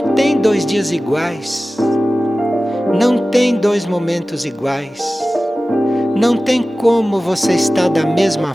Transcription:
Already playing: A#4
0.04 A2 C4 D4 G4
1.78 A2 C4 D4 G4
2.19 G5
2.38 A4 F5
2.53 F4 D5
2.73 C5
2.86 G3 D4 F4 A#4
4.99 A#4 G5
5.20 A4 F5
5.35 F4 D5
5.56 D4 A#4
5.69 A2 C4 D4 G4
7.43 A2 C4 D4 G4
7.84 G5
8.03 A4 F5
8.17 F4 D5
8.38 C5

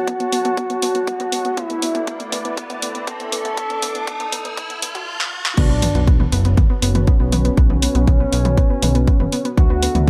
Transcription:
Already playing: F#4 C#5 F#5 A5, riser
0.07 B3, kick, closed hi-hat, mid tom
0.20 B3, closed hi-hat
0.32 B3, open hi-hat
0.45 B3, closed hi-hat, mid tom
0.57 B3, kick, closed hi-hat
0.70 B3, closed hi-hat
0.82 B3, open hi-hat, mid tom
0.95 B3, closed hi-hat
1.07 B3, kick, closed hi-hat
1.20 B3, closed hi-hat, mid tom
1.32 B3, open hi-hat
1.45 B3, closed hi-hat
1.57 A3 B3 E4 B4 D5, kick, closed hi-hat, mid tom
1.70 B3, closed hi-hat
1.82 B3, open hi-hat
1.95 B3, closed hi-hat, mid tom
2.07 B3, kick, closed hi-hat
2.20 B3, closed hi-hat
2.32 B3, open hi-hat, mid tom
2.45 B3, closed hi-hat
2.57 B3, kick, closed hi-hat
2.70 B3, closed hi-hat, mid tom
2.82 B3, open hi-hat
2.95 B3, closed hi-hat
3.07 B3 A4, kick, closed hi-hat, mid tom
3.20 B3, closed hi-hat
3.32 B3, open hi-hat
3.45 B3, closed hi-hat, mid tom
3.57 B3, kick, closed hi-hat
3.70 B3, closed hi-hat
3.82 B3, open hi-hat, mid tom
3.95 B3, closed hi-hat
4.07 B3, kick, closed hi-hat
4.20 B3, closed hi-hat, mid tom
4.32 B3, open hi-hat
4.45 B3, closed hi-hat
4.57 B3, kick, closed hi-hat, mid tom
4.70 B3, closed hi-hat
4.82 B3, open hi-hat
4.95 F#4, closed hi-hat, mid tom
5.20 snare
5.45 snare
5.57 B1 B3 D4 F#4 B4 C#5, kick, closed hi-hat, crash, sub drop
5.70 B3 B4
5.82 B3 B4, open hi-hat, mid tom
5.95 B1 B3 B4, closed hi-hat
6.07 B3 B4, kick, closed hi-hat
6.20 B3 B4, mid tom
6.32 F#1 B3 B4, open hi-hat
6.45 B3 B4, closed hi-hat
6.57 B3 B4, kick, closed hi-hat, mid tom
6.70 B3 B4
6.82 F#1 B3 B4, open hi-hat
6.95 B3 B4, closed hi-hat, mid tom
7.07 B3 C#4 B4, kick, closed hi-hat
7.20 B1 B3 B4
7.32 B3 B4, open hi-hat, mid tom
7.45 B3 B4, closed hi-hat
7.57 B1 B3 B4, kick, closed hi-hat
7.70 B3 B4, mid tom
7.82 B3 B4, open hi-hat
7.95 B1 B3 B4, closed hi-hat
8.07 B3 B4, kick, closed hi-hat, mid tom
8.20 B3 B4
8.32 B1 B3 B4, open hi-hat
8.45 B3 B4, closed hi-hat, mid tom
8.57 B3 B4, kick, closed hi-hat
8.70 B3 B4
8.82 B1 B3 B4, open hi-hat, mid tom
8.95 B3 B4, closed hi-hat
9.07 B3 B4, kick, closed hi-hat
9.20 F#1 B3 B4, mid tom
9.32 B3 B4, open hi-hat
9.45 B3 B4, closed hi-hat
9.57 D2 B3 D4 F#4 A4 B4 E5 F#5, kick, closed hi-hat, mid tom
9.70 B3 B4
9.83 B3 B4, open hi-hat
9.95 D2 B3 B4, closed hi-hat, mid tom

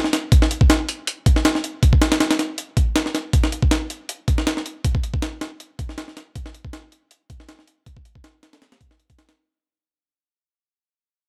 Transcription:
0.04 snare
0.13 snare, closed hi-hat
0.32 kick, closed hi-hat
0.42 snare
0.51 closed hi-hat
0.61 kick
0.70 snare, closed hi-hat
0.89 closed hi-hat
1.07 closed hi-hat
1.26 kick, closed hi-hat
1.36 snare
1.45 snare, closed hi-hat
1.55 snare
1.64 closed hi-hat
1.83 kick, closed hi-hat
1.93 kick
2.02 snare, closed hi-hat
2.12 snare, closed hi-hat
2.20 snare, closed hi-hat
2.31 snare, closed hi-hat
2.39 snare, closed hi-hat
2.58 closed hi-hat
2.77 kick, closed hi-hat
2.96 snare, closed hi-hat
3.06 snare
3.15 snare, closed hi-hat
3.33 kick, closed hi-hat
3.44 snare
3.52 closed hi-hat
3.62 kick
3.71 snare, closed hi-hat
3.90 closed hi-hat
4.09 closed hi-hat
4.28 kick, closed hi-hat
4.38 snare
4.47 snare, closed hi-hat
4.57 snare
4.66 closed hi-hat
4.84 kick, closed hi-hat
4.95 kick
5.03 closed hi-hat
5.14 kick
5.22 snare, closed hi-hat
5.41 snare, closed hi-hat
5.60 closed hi-hat
5.79 kick, closed hi-hat
5.89 snare
5.98 snare, closed hi-hat
6.08 snare
6.17 snare, closed hi-hat
6.35 kick, closed hi-hat
6.46 snare
6.54 closed hi-hat
6.65 kick
6.73 snare, closed hi-hat
6.92 closed hi-hat
7.11 closed hi-hat
7.30 kick, closed hi-hat
7.40 snare
7.49 snare, closed hi-hat
7.59 snare
7.67 closed hi-hat
7.86 kick, closed hi-hat
7.97 kick
8.05 closed hi-hat
8.15 kick
8.24 snare, closed hi-hat
8.43 snare, closed hi-hat
8.53 snare, closed hi-hat
8.62 snare, closed hi-hat
8.72 snare, closed hi-hat
8.81 kick, closed hi-hat
8.91 snare
9.00 closed hi-hat
9.10 kick, closed hi-hat
9.19 snare, closed hi-hat
9.29 snare, closed hi-hat

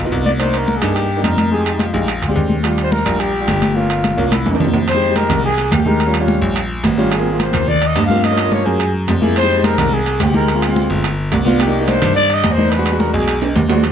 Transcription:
0.00 B1
0.04 B3 D#4 F4
0.12 C2, high conga
0.25 D5, high conga
0.39 A#3 D4 D#4 C5, high conga, high timbale
0.54 A#4, high conga, high timbale
0.68 high conga
0.77 G#4
0.81 G2 A#3 D4 D#4, high timbale
0.95 G4, high conga, high timbale
1.10 high conga
1.16 A#3 D4 D#4
1.24 F2 A#4, high conga, high timbale
1.37 high conga, high timbale
1.51 G#3 D#4 G4 G#4, high conga
1.66 high conga, high timbale
1.73 D#4
1.79 F4, high conga, high timbale
1.93 A#1 G#3 D#4 G4, high conga
2.08 high conga, high timbale
2.22 D2, high conga, high timbale
2.28 G#3 C4 D4 G4
2.36 D#2, high conga
2.50 high conga
2.63 G3 D4 F4, high conga, high timbale
2.78 high conga, high timbale
2.83 C5
2.92 A#4, high conga
3.05 A#1 G3 D4 F4, high timbale
3.20 G4, high conga, high timbale
3.34 high conga
3.40 G3 D4 F4
3.48 G1, high conga, high timbale
3.62 high conga, high timbale
3.75 A#3 C#4 F4, high conga
3.90 high timbale
4.04 high conga, high timbale
4.17 C2 A#3 C#4 F4, high conga
4.32 E4, high conga, high timbale
4.46 E2, high conga, high timbale
4.52 A#3 D4 E4, high timbale
4.60 F2, low conga
4.64 low timbale
4.74 low conga, low timbale
4.88 C5, high conga, high timbale
4.94 G#3 D#4 G4
5.02 high conga
5.08 G#3 D#4 G4
5.16 A#4, high conga, high timbale, low timbale
5.30 C2, high conga, low conga, high timbale
5.44 G#4, high conga
5.58 high conga, high timbale
5.71 D#2 G4, high conga, high timbale, low timbale
5.85 G#3 D#4 G4 A#4, high conga
6.00 high conga, high timbale
6.06 G3 C#4 F4
6.14 high conga, high timbale
6.20 G3 C#4 F4
6.28 high conga, low timbale
6.42 A#1, high conga
6.56 high conga, high timbale
6.70 high conga
6.84 G#1, high conga, high timbale, low timbale
6.97 G3 C#4 F4
7.11 G#4, high conga, high timbale
7.18 A#3 C4 F4
7.26 high conga
7.33 A#3 C4 F4
7.40 C5, high conga, high timbale, low timbale
7.53 D#2, high conga, low conga, high timbale
7.68 D5, high conga, low conga
7.82 high conga, high timbale
7.86 D#5
7.96 G2, high conga, high timbale, low timbale
8.05 A#3 F5
8.10 C4 F4, high conga
8.24 D#5, high conga, high timbale
8.31 A#3 C#4 F4
8.38 high conga, high timbale
8.44 A#3 C#4 F4
8.52 C#5, high conga, low timbale
8.66 F#2 G#4, high conga
8.80 high conga, high timbale
8.94 high conga
9.08 F2, high conga, high timbale, low timbale
9.21 A#3 E4 G#4, high conga
9.36 C5, high conga, high timbale
9.42 G#3 D#4 G4
9.50 high conga
9.56 G#3 D#4 G4
9.64 A#4, high conga, high timbale, low timbale
9.78 C2, high conga, low conga, high timbale
9.92 G#4, high conga
10.06 high conga, high timbale
10.20 D2 G4, high conga, high timbale, low timbale
10.33 G#3 D#4 G4 A#4, high conga
10.48 high conga, high timbale
10.54 G#3 C4 F4
10.62 high conga, high timbale
10.68 G#3 C4 F4
10.76 high conga, low timbale
10.90 G1, high conga
11.04 high conga, high timbale
11.18 high conga
11.32 C2, high conga, high timbale, low timbale
11.45 B3 D4 F4, high conga
11.60 G4, high conga, high timbale
11.66 A#3 D4 D#4
11.74 high conga
11.80 A#3 D4 D#4
11.88 C5, high conga, high timbale, low timbale
12.02 G2, high conga, low conga, high timbale
12.15 D5, high conga
12.30 D#5, high conga, high timbale
12.43 E2, high conga, high timbale, low timbale
12.52 C5
12.56 A#3 D4 D#4, high conga
12.71 B4, high conga, high timbale
12.77 G#3 D4 F#4
12.86 high conga, high timbale
12.91 G#3 D4 F#4
12.99 A#4, high conga, low timbale
13.14 B1 G#4, high conga
13.28 high conga, high timbale
13.42 high conga, high timbale
13.56 D#2, high conga, low timbale
13.68 G#3 D4 F#4, low timbale
13.82 F3 G3 D4, high conga, high timbale

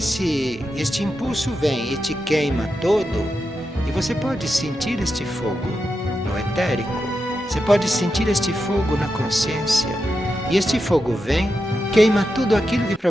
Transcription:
Already playing: A3 A4
0.00 A2 C#3 A3 A4
0.19 E1 E3, taiko low-mid
0.39 E1 C#3 E3 A3
0.60 E1 C#3 C#4 C#5, taiko
0.82 taiko low-mid
1.04 E1 C#3 E3 A3
1.24 E1 E3 G3 B3 G4 G5, taiko
1.45 E1 E3, taiko low-mid
1.67 E1 E3 B3, taiko low-mid
1.87 E1 E3
2.08 E1 E3
2.28 E1 E3 B3
2.49 E1 E3 E4 E5, taiko
2.70 E1 E3, taiko low-mid
2.91 E1 E3 B3
3.12 E1 E3, taiko
3.33 taiko low-mid
3.54 E1 E3 B3
3.73 E1 D#3 D#4 D#5, taiko
3.96 E1 F#3, taiko low-mid
4.17 E1 D#3 F#3 B3, taiko low-mid
4.36 E1 C#3 D#3 C#4 C#5
4.59 E1 F#3
4.79 E1 D#3 F#3 B3
4.99 E1 B2 D#3 B3 B4, taiko
5.21 E1 F#3, taiko low-mid
5.42 E1 D#3 F#3 B3
5.61 E1 D#3 F#3 F#4 F#5, taiko low-mid
5.66 F#4
5.84 taiko low-mid
6.05 E1 D#3 F#3 B3, taiko low
6.24 E1 D3 G3 B3 G4 G5, taiko
6.46 E1 G3, taiko low-mid
6.67 E1 D3 G3 B3, taiko low-mid
6.87 E1 D3 B3 B4 B5
7.07 E1 G3
7.29 E1 D3 G3 B3
7.49 E1 D3 A3 A4 A5, taiko
7.72 E1 G3, taiko low-mid
7.91 E1 D3 G3 B3
8.13 E1 D3 G3 G4 G5, taiko
8.35 taiko low-mid
8.56 E1 D3 G3 B3
8.76 E1 C#3 A3 C#4 A4 A5, taiko
8.98 E1 E3, taiko low-mid
9.19 E1 C#3 E3 C#4, taiko low-mid
9.39 E1 C#3 A3 A4 A5
9.61 E1 E3
9.81 E1 C#3 E3 C#4
10.02 E1 C#3 F#3 F#4 F#5, taiko
10.25 E1 E3, taiko low-mid
10.44 E1 C#3 E3 C#4
10.65 E1 C#3 E3 E4 E5, taiko
10.88 taiko low-mid
11.08 E1 C#3 E3 C#4
11.28 E1 E3 G3 B3 G4 G5, taiko
11.50 E1 E3, taiko low-mid
11.71 E1 E3 B3, taiko low-mid
11.92 E1 E3
12.13 E1 E3
12.33 E1 E3 B3
12.54 E1 E3 E4 E5, taiko
12.76 E1 E3, taiko low-mid

